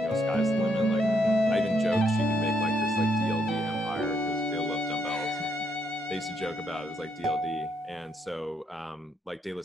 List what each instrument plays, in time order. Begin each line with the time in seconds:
Already playing: nylon-string guitar B3
0.10 nylon-string guitar C#3, violin C#5
0.34 nylon-string guitar A3
0.57 nylon-string guitar G3
0.79 nylon-string guitar A3
1.00 nylon-string guitar G3, violin E5
1.24 nylon-string guitar A3
1.46 nylon-string guitar B3
1.70 nylon-string guitar A3
1.92 nylon-string guitar A2, violin A5
2.01 violin G5
2.06 violin A5
2.19 nylon-string guitar D4
2.43 nylon-string guitar A3
2.69 nylon-string guitar D4
2.96 nylon-string guitar A2
3.21 nylon-string guitar C#4
3.47 nylon-string guitar E3, violin G5
3.74 nylon-string guitar C#4
3.96 nylon-string guitar D3 D4 F#4
4.03 violin F#5
7.24 nylon-string guitar F#5